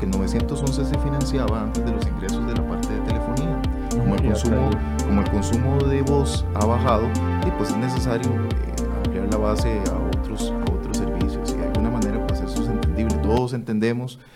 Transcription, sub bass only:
0.00 1.74 A#1 medium
1.75 1.96 A#1 loud
2.02 4.14 G1 loud
4.18 5.22 D2 medium
5.26 6.03 F2 medium
6.07 6.29 D2 medium
6.34 7.38 F2 medium
7.42 7.64 F1 medium
8.24 8.45 G2 medium
8.51 10.12 A#1 loud
10.13 10.62 F1 loud
10.67 12.79 G1 loud
12.83 13.38 D2 medium

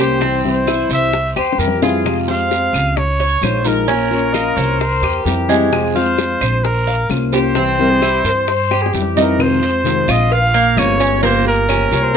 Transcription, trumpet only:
0.00 0.42 C5 medium
0.47 0.89 C5 medium
0.93 1.35 E5 loud
2.30 2.99 F5 loud
2.97 3.45 C#5 loud
3.44 3.69 C5 medium
3.68 5.51 A#4 medium
5.95 6.66 C5 loud
6.64 7.10 A#4 loud
7.33 8.90 C5 loud
9.18 9.43 A#4 medium
9.42 10.12 C5 loud
10.11 10.34 D#5 loud
10.33 10.80 F5 loud
10.79 11.23 C#5 loud
11.23 11.45 C5 loud
11.47 12.17 A#4 loud

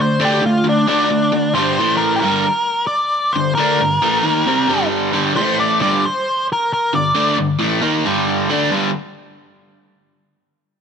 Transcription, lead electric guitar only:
0.01 0.22 C5 medium
0.25 0.45 G4 medium
0.46 0.66 F4 loud
0.69 0.88 D4 loud
0.89 1.54 D4 medium
1.54 1.97 C5 medium
1.97 2.13 A#4 medium
2.16 2.23 G4 medium
2.16 2.84 A#4 loud
2.87 3.35 D5 loud
3.33 3.55 C5 loud
3.55 4.87 A#4 medium
5.36 5.57 C5 loud
5.60 5.81 D5 medium
5.82 6.05 D5 loud
6.06 6.46 C5 medium
6.52 6.71 A#4 medium
6.74 6.93 A#4 medium
6.95 7.36 D5 medium

